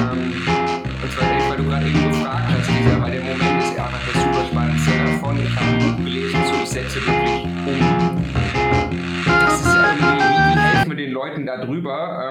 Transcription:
0.11 0.70 F2 medium
0.11 high conga soft
0.11 long guiro medium
0.47 0.73 C4 medium
0.47 0.73 F4 medium
0.47 0.73 G#4 medium
0.47 high conga medium
0.47 short guiro medium
0.67 short guiro medium
0.84 1.14 C2 medium
0.84 high conga soft
0.84 long guiro medium
1.21 1.51 C2 medium
1.21 1.47 C4 medium
1.21 1.47 F4 medium
1.21 1.47 G#4 medium
1.21 high conga medium
1.21 short guiro medium
1.39 short guiro medium
1.57 2.16 D#2 medium
1.57 high conga soft
1.57 long guiro medium
1.94 2.20 A#3 medium
1.94 2.20 D#4 medium
1.94 2.21 G4 medium
1.94 high conga medium
1.94 short guiro medium
2.13 short guiro medium
2.32 2.61 A#1 medium
2.32 high conga soft
2.32 long guiro medium
2.49 high conga medium
2.68 2.98 A#1 medium
2.68 2.94 A#3 medium
2.68 2.94 D#4 medium
2.68 2.94 G4 medium
2.68 high conga medium
2.68 short guiro medium
2.86 low conga medium
2.86 short guiro medium
3.05 3.63 F2 medium
3.05 high conga soft
3.05 long guiro medium
3.41 3.67 C4 medium
3.41 3.67 F4 medium
3.41 3.67 G#4 medium
3.41 high conga medium
3.41 short guiro medium
3.60 short guiro medium
3.78 4.07 C2 medium
3.78 high conga soft
3.78 long guiro medium
4.14 4.44 C2 medium
4.14 4.40 C4 medium
4.14 4.41 F4 medium
4.14 4.41 G#4 medium
4.14 high conga medium
4.14 short guiro medium
4.33 short guiro medium
4.51 5.10 D#2 loud
4.51 high conga soft
4.51 long guiro medium
4.87 5.13 A#3 medium
4.87 5.13 D#4 medium
4.87 5.14 G4 medium
4.87 high conga medium
4.87 short guiro medium
5.06 short guiro medium
5.24 5.54 A#1 loud
5.24 high conga soft
5.24 long guiro medium
5.60 5.91 A#1 medium
5.60 5.87 A#3 medium
5.60 5.87 D#4 medium
5.60 5.87 G4 medium
5.60 high conga medium
5.60 short guiro medium
5.80 short guiro medium
5.98 6.56 F2 medium
5.98 high conga soft
5.98 long guiro medium
6.33 6.60 C4 medium
6.33 6.60 F4 medium
6.33 6.60 G#4 medium
6.33 high conga medium
6.33 short guiro medium
6.52 short guiro medium
6.71 7.01 C2 medium
6.71 high conga soft
6.71 long guiro medium
7.07 7.37 C2 medium
7.07 7.33 C4 medium
7.07 7.33 F4 medium
7.07 7.33 G#4 medium
7.07 high conga medium
7.07 short guiro medium
7.26 short guiro medium
7.44 8.03 F2 medium
7.44 high conga soft
7.44 long guiro medium
7.80 8.06 C4 medium
7.80 8.07 F4 medium
7.80 8.07 G#4 medium
7.80 high conga medium
7.80 short guiro medium
7.98 high conga medium
7.98 short guiro medium
8.17 8.47 C2 loud
8.17 high conga medium
8.17 long guiro medium
8.35 low conga medium
8.54 8.84 C2 medium
8.54 8.80 C4 medium
8.54 8.80 F4 medium
8.54 8.80 G#4 medium
8.54 short guiro medium
8.71 low conga medium
8.71 short guiro medium
8.91 9.20 F2 medium
8.91 high conga soft
8.91 long guiro medium
9.26 9.57 C2 medium
9.26 9.53 C4 medium
9.26 9.53 F4 medium
9.26 9.45 F4 medium
9.26 9.53 G#4 medium
9.26 high conga medium
9.26 short guiro medium
9.46 9.55 D#4 medium
9.46 short guiro medium
9.63 9.79 F2 medium
9.63 9.84 F4 loud
9.63 high conga soft
9.63 low conga medium
9.63 long guiro medium
9.84 9.92 G#4 medium
9.99 10.16 F2 medium
9.99 10.26 C4 medium
9.99 10.26 F4 soft
9.99 10.10 F4 medium
9.99 10.27 G#4 medium
9.99 high conga medium
9.99 short guiro medium
10.19 10.54 G4 loud
10.19 short guiro medium
10.37 10.67 D#2 medium
10.37 high conga soft
10.37 long guiro medium
10.57 10.73 G#4 medium
10.73 10.83 A#1 loud
10.73 10.83 A#3 medium
10.73 10.83 D#4 medium
10.73 10.83 G4 medium
10.73 high conga medium
10.73 short guiro medium

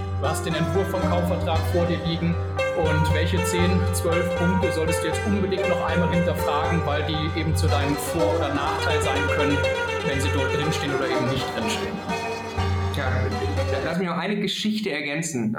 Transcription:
0.00 1.94 G2 medium
0.00 0.40 D3 medium
0.00 0.92 G3 medium
0.00 0.21 G4 soft
0.24 0.50 F4 medium
0.41 2.46 D3 medium
0.49 0.93 E4 medium
0.49 tabla tin medium
0.49 tabla ge medium
0.75 0.99 G4 soft
0.75 tabla na medium
0.88 1.43 G3 medium
0.88 tabla ke medium
0.95 1.01 E4 medium
1.02 1.55 D4 medium
1.02 tabla na medium
1.02 tabla ge medium
1.27 1.51 G4 soft
1.27 tabla te medium
1.41 2.99 G3 medium
1.41 tabla ge medium
1.54 1.76 A#3 medium
1.54 tabla tin medium
1.54 tabla ge medium
1.76 2.28 C4 medium
1.76 tabla na medium
1.81 2.04 G4 soft
1.95 4.01 G2 medium
2.05 2.29 G4 soft
2.05 tabla tin medium
2.05 tabla ge medium
2.32 2.56 G4 soft
2.46 4.49 D3 medium
2.57 2.84 C5 loud
2.57 tabla na medium
2.83 3.10 A#4 medium
2.83 tabla tin medium
2.83 tabla ge medium
2.99 3.48 G3 medium
3.08 3.36 C5 medium
3.08 tabla tin medium
3.08 tabla ge medium
3.34 3.62 A4 medium
3.34 tabla ke medium
3.48 5.01 G3 medium
3.59 3.85 G4 medium
3.59 tabla na medium
3.59 tabla ge medium
3.86 4.09 G4 soft
4.01 6.00 G2 medium
4.09 4.29 C5 loud
4.09 tabla na medium
4.30 4.36 C5 medium
4.36 4.62 A#4 medium
4.36 tabla tin medium
4.36 tabla ge medium
4.49 6.51 D3 medium
4.61 4.87 C5 medium
4.61 tabla tin medium
4.61 tabla ge medium
4.86 5.12 A4 medium
4.86 tabla ke medium
5.01 5.51 G3 medium
5.12 5.36 G4 medium
5.12 tabla na medium
5.12 tabla ge medium
5.51 7.15 G3 medium
5.57 5.63 D5 medium
5.62 5.88 C5 loud
5.62 tabla na medium
5.87 6.13 A#4 medium
5.87 tabla tin medium
5.87 tabla ge medium
6.00 8.12 G2 medium
6.13 6.40 C5 medium
6.13 tabla tin medium
6.13 tabla ge medium
6.38 6.65 A4 medium
6.38 tabla ke medium
6.52 6.65 D3 soft
6.64 8.62 D3 medium
6.64 6.77 G4 medium
6.64 tabla na loud
6.64 tabla ge loud
6.79 6.89 G4 soft
6.90 7.01 G4 soft
7.02 7.14 G4 soft
7.14 7.63 G3 medium
7.14 7.27 G4 soft
7.14 tabla na medium
7.14 tabla ge medium
7.28 7.51 G4 soft
7.40 tabla te medium
7.52 7.76 G4 soft
7.52 tabla ge medium
7.63 9.12 G3 medium
7.63 tabla te medium
7.68 7.79 A#3 medium
7.77 7.91 A3 medium
7.77 tabla te medium
7.90 8.05 A#3 medium
7.90 tabla ke medium
8.02 tabla te medium
8.07 8.17 C4 medium
8.12 10.11 G2 medium
8.12 tabla tin medium
8.12 tabla ge medium
8.19 8.30 D4 medium
8.30 8.54 E4 medium
8.40 8.64 G4 soft
8.40 tabla na medium
8.55 8.66 F4 medium
8.62 10.58 D3 medium
8.62 tabla tin medium
8.62 tabla ge medium
8.67 8.78 G4 loud
8.79 8.89 A#4 loud
8.89 9.01 A4 loud
8.89 tabla na medium
9.03 9.15 G4 loud
9.03 tabla ke medium
9.12 9.62 G3 medium
9.12 9.28 A#4 loud
9.12 tabla na medium
9.12 tabla ge medium
9.28 9.38 C5 loud
9.39 9.49 A4 loud
9.39 tabla te medium
9.50 9.63 A#4 loud
9.50 tabla ge medium
9.62 11.08 G3 medium
9.62 9.74 C5 loud
9.62 tabla tin medium
9.62 tabla ge medium
9.75 9.87 A#4 loud
9.88 9.99 A4 loud
10.00 10.04 G4 loud
10.04 10.11 A4 medium
10.11 12.04 G2 medium
10.11 10.24 G4 medium
10.11 tabla tin medium
10.11 tabla ge medium
10.25 10.37 A4 medium
10.38 10.48 A#4 loud
10.48 10.62 A4 medium
10.58 12.54 D3 medium
10.58 10.73 G4 loud
10.62 tabla na medium
10.75 10.86 G4 medium
10.88 11.00 F4 loud
11.02 11.13 E4 medium
11.08 11.56 G3 medium
11.12 11.25 D4 medium
11.12 tabla na medium
11.26 11.37 C4 medium
11.36 11.61 A#3 loud
11.36 tabla ke medium
11.56 13.01 G3 medium
11.56 tabla te medium
11.61 11.72 A3 medium
11.73 11.85 G3 medium
11.73 tabla te medium
11.85 11.96 G4 soft
11.85 tabla ke medium
11.97 12.20 G4 soft
11.97 tabla te medium
12.04 13.93 G2 medium
12.08 12.59 A3 medium
12.08 tabla tin medium
12.22 12.33 G4 soft
12.34 12.45 G4 soft
12.46 12.69 G4 soft
12.54 13.93 D3 medium
12.54 13.33 G3 medium
12.54 tabla na medium
12.54 tabla ge medium
12.70 12.92 G4 soft
12.94 13.05 G4 soft
13.01 13.51 G3 medium
13.06 13.18 G4 soft
13.06 tabla na medium
13.06 tabla ge medium
13.19 13.41 G4 soft
13.31 13.56 A#3 medium
13.31 tabla te medium
13.43 13.65 G4 soft
13.43 tabla ge medium
13.51 13.93 G3 medium
13.56 13.93 C4 loud
13.56 tabla te medium
13.68 13.79 G4 soft
13.68 tabla te medium
13.80 13.90 G4 soft
13.80 tabla ke medium

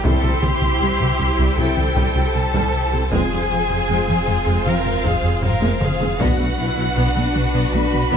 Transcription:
0.00 0.12 C2 medium
0.00 0.22 G3 medium
0.00 3.07 E4 medium
0.00 3.08 G4 medium
0.00 taiko medium
0.04 3.13 C2 medium
0.04 0.16 C2 medium
0.04 0.32 C4 medium
0.04 0.32 E4 medium
0.04 0.42 A4 medium
0.04 6.16 C5 medium
0.04 1.54 C6 medium
0.23 0.31 C2 soft
0.23 0.35 C2 medium
0.23 0.31 F#3 soft
0.23 taiko mid soft
0.42 0.50 C2 medium
0.42 0.54 C2 medium
0.42 0.50 G3 soft
0.42 1.58 G4 medium
0.42 taiko mid medium
0.62 0.73 C2 medium
0.62 0.70 C2 soft
0.62 0.69 E3 soft
0.62 taiko mid soft
0.81 0.92 C2 medium
0.81 0.89 C2 medium
0.81 0.99 G3 medium
1.00 1.08 C2 medium
1.00 1.12 C3 medium
1.00 1.08 F#3 soft
1.19 1.27 C2 medium
1.19 1.31 C2 medium
1.19 1.28 G3 soft
1.39 1.46 C2 medium
1.39 1.50 C2 medium
1.39 1.57 G3 medium
1.57 1.65 C2 soft
1.57 1.70 C3 medium
1.57 1.66 F#3 medium
1.57 1.86 C4 medium
1.57 1.86 E4 medium
1.57 3.09 A4 medium
1.57 2.35 G5 medium
1.77 1.84 C2 soft
1.77 1.89 C2 medium
1.77 1.85 G3 soft
1.77 taiko mid soft
1.96 2.04 C2 medium
1.96 2.08 C2 medium
1.96 2.14 G3 medium
1.96 taiko medium
2.15 2.23 C2 soft
2.15 2.27 C2 medium
2.15 2.24 F#3 soft
2.34 2.43 C2 soft
2.34 2.47 C2 medium
2.34 2.42 G3 medium
2.34 3.12 A5 medium
2.54 2.62 C2 medium
2.54 2.66 C2 medium
2.54 2.72 G3 medium
2.54 taiko medium
2.73 2.85 C2 medium
2.92 3.00 C2 medium
2.92 3.04 C3 medium
2.92 3.00 G3 medium
3.11 6.21 F1 medium
3.11 3.19 F2 medium
3.11 3.23 F2 medium
3.11 3.30 G#3 medium
3.11 6.15 C4 medium
3.11 3.40 C4 medium
3.11 6.20 F4 medium
3.11 3.40 F4 medium
3.11 4.63 G#4 medium
3.11 4.63 G#5 loud
3.11 taiko medium
3.31 3.38 F2 soft
3.31 3.43 F2 medium
3.31 3.39 G3 soft
3.50 3.58 F2 medium
3.50 3.62 F2 medium
3.50 3.58 G#3 soft
3.69 3.77 F2 soft
3.69 3.82 F2 medium
3.69 3.77 F3 soft
3.88 3.96 F2 medium
3.88 4.01 F2 medium
3.88 4.06 G#3 medium
4.08 4.15 F2 medium
4.08 4.20 F3 medium
4.08 4.15 G3 medium
4.27 4.35 F2 medium
4.27 4.39 F2 medium
4.27 4.35 G#3 soft
4.46 4.54 F2 medium
4.46 4.58 F2 medium
4.46 4.64 G#3 medium
4.65 4.73 F2 medium
4.65 4.78 F3 medium
4.65 4.73 G3 medium
4.65 4.94 C4 medium
4.65 4.94 F4 medium
4.65 5.04 A#4 medium
4.65 5.41 F5 medium
4.84 4.92 F2 medium
4.84 4.97 F2 medium
4.84 4.92 G#3 medium
5.03 5.11 F2 medium
5.03 5.16 F2 medium
5.03 5.22 G#3 medium
5.03 5.43 G#4 medium
5.03 taiko medium
5.22 5.31 F2 medium
5.22 5.35 F2 medium
5.22 5.30 G3 medium
5.41 5.50 F2 medium
5.41 5.54 F2 medium
5.41 5.49 G#3 soft
5.41 5.80 A#4 medium
5.41 6.18 F5 medium
5.41 taiko low-mid medium
5.61 5.69 F2 medium
5.61 5.74 F2 medium
5.61 5.79 G#3 medium
5.61 taiko high medium
5.81 5.93 F2 medium
5.81 6.20 G#4 medium
5.81 taiko mid medium
6.00 6.08 F2 medium
6.00 6.13 F3 medium
6.00 6.07 G#3 medium
6.00 taiko low medium
6.19 6.27 B1 medium
6.19 8.17 B1 medium
6.19 6.32 B2 medium
6.19 6.37 B3 medium
6.19 6.48 B3 medium
6.19 8.17 D4 medium
6.19 6.47 D4 medium
6.19 8.17 F#4 medium
6.19 6.58 F#4 medium
6.19 8.17 B4 medium
6.19 7.73 F#5 medium
6.19 taiko medium
6.38 6.46 B1 medium
6.38 6.51 B2 medium
6.38 6.46 A3 soft
6.57 6.66 B1 medium
6.57 6.70 B2 medium
6.57 6.65 B3 soft
6.57 6.96 E4 medium
6.77 6.85 B1 medium
6.77 6.89 B2 medium
6.77 6.85 F#3 soft
6.96 7.04 B1 medium
6.96 7.09 B2 medium
6.96 7.14 B3 medium
6.96 7.74 D4 medium
7.15 7.23 B1 medium
7.15 7.23 A3 medium
7.15 7.28 B3 medium
7.34 7.43 B1 medium
7.34 7.47 B2 medium
7.34 7.42 B3 medium
7.53 7.62 B1 medium
7.53 7.66 B2 medium
7.53 7.71 B3 medium
7.73 7.81 B1 medium
7.73 7.81 A3 medium
7.73 8.01 B3 medium
7.73 7.86 B3 medium
7.73 8.01 D4 medium
7.73 8.12 F#4 medium
7.73 8.17 B5 loud
7.92 8.01 B1 medium
7.92 8.05 B2 medium
7.92 8.00 B3 medium
8.11 8.17 B1 medium
8.11 8.17 B2 medium
8.11 8.17 B3 medium
8.11 8.17 E4 medium
8.11 taiko medium

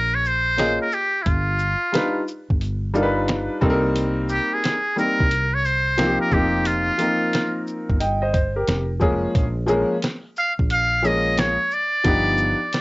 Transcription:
0.00 0.77 A#1 medium
0.00 0.16 A#4 medium
0.15 0.29 C#5 medium
0.25 0.81 C5 loud
0.25 shaker medium
0.57 0.85 A#3 medium
0.57 0.85 C#4 medium
0.57 0.85 F4 medium
0.57 0.86 G#4 medium
0.57 0.86 D#5 medium
0.57 snare medium
0.57 closed hi-hat medium
0.81 0.95 A#4 medium
0.92 1.24 G4 medium
0.92 shaker soft
1.22 1.74 G1 loud
1.22 1.30 E4 medium
1.22 kick loud
1.22 closed hi-hat medium
1.28 2.28 F4 medium
1.59 shaker medium
1.92 2.20 G3 medium
1.92 2.20 D4 medium
1.92 2.20 D#4 medium
1.92 2.21 F4 medium
1.92 2.21 B4 medium
1.92 snare loud
1.92 closed hi-hat medium
2.28 shaker soft
2.50 3.47 G1 medium
2.50 kick medium
2.61 closed hi-hat medium
2.94 3.60 G3 medium
2.94 3.62 D4 medium
2.94 3.62 D#4 medium
2.94 3.62 F4 medium
2.94 3.04 A#4 medium
2.94 shaker medium
3.03 3.66 B4 medium
3.28 snare loud
3.28 closed hi-hat medium
3.61 4.38 C2 medium
3.61 4.71 G3 medium
3.61 4.72 A#3 medium
3.61 4.72 C4 medium
3.61 4.72 D#4 medium
3.61 3.71 A4 medium
3.61 kick loud
3.61 shaker soft
3.70 4.76 A#4 loud
3.96 closed hi-hat medium
4.29 4.55 G4 medium
4.29 shaker medium
4.54 4.98 G#4 medium
4.64 snare loud
4.64 closed hi-hat medium
4.96 5.23 G3 medium
4.96 5.23 A#3 medium
4.96 5.24 C4 medium
4.96 5.24 D#4 soft
4.96 5.24 A#4 medium
4.96 5.55 A#4 medium
4.96 shaker medium
5.20 6.17 C2 medium
5.20 kick medium
5.31 closed hi-hat medium
5.54 5.67 C#5 loud
5.65 6.20 C5 medium
5.65 shaker medium
5.97 6.29 F3 medium
5.97 6.30 A#3 medium
5.97 6.31 C4 medium
5.97 6.31 D#4 medium
5.97 6.08 F4 medium
5.97 snare medium
5.97 closed hi-hat medium
6.06 6.32 G4 medium
6.21 6.35 A#4 medium
6.31 6.89 F1 medium
6.31 6.89 F3 medium
6.31 6.89 A#3 medium
6.31 6.90 C4 medium
6.31 6.90 D#4 medium
6.31 6.68 G4 medium
6.31 6.91 G4 medium
6.31 kick medium
6.31 shaker soft
6.65 7.67 F4 medium
6.65 closed hi-hat medium
6.98 7.95 F3 medium
6.98 7.95 A#3 medium
6.98 7.96 C4 medium
6.98 7.96 D#4 medium
6.98 7.96 A#4 medium
6.98 closed hi-hat medium
6.98 shaker medium
7.33 snare loud
7.33 closed hi-hat medium
7.67 shaker medium
7.89 8.64 G1 medium
7.89 kick medium
8.00 8.20 D#5 medium
8.00 8.21 G5 medium
8.00 closed hi-hat medium
8.22 8.32 C5 medium
8.22 8.33 D#5 medium
8.34 8.55 C5 medium
8.34 kick medium
8.34 closed hi-hat medium
8.34 shaker medium
8.56 8.88 G4 soft
8.56 8.88 A#4 medium
8.68 9.25 F1 medium
8.68 snare medium
8.68 closed hi-hat medium
9.00 9.43 F3 medium
9.00 9.44 G#3 medium
9.00 9.44 A#3 medium
9.00 9.44 C#4 medium
9.00 9.44 G#4 medium
9.00 kick medium
9.00 shaker soft
9.35 9.83 A#1 loud
9.35 kick loud
9.35 closed hi-hat medium
9.67 9.94 F3 medium
9.67 9.95 G#3 medium
9.67 9.95 A#3 medium
9.67 9.95 C#4 medium
9.67 9.96 G#4 medium
9.67 shaker medium
10.03 snare medium
10.03 closed hi-hat medium
10.37 10.53 F5 medium
10.37 shaker medium
10.59 11.56 A#1 medium
10.59 kick medium
10.70 11.07 F5 loud
10.70 closed hi-hat medium
11.03 11.54 F3 medium
11.03 11.55 G#3 medium
11.03 11.55 A#3 medium
11.03 11.55 C#4 medium
11.03 11.55 G#4 medium
11.03 11.41 D#5 medium
11.03 shaker medium
11.38 11.75 C#5 medium
11.38 snare loud
11.38 closed hi-hat medium
11.71 12.81 D5 medium
11.71 shaker soft
12.04 12.52 G1 loud
12.04 12.56 F3 medium
12.04 12.56 B3 medium
12.04 12.56 D4 medium
12.04 12.57 D#4 medium
12.04 12.57 G4 medium
12.04 kick loud
12.04 closed hi-hat medium
12.38 shaker soft
12.73 snare medium
12.73 closed hi-hat medium

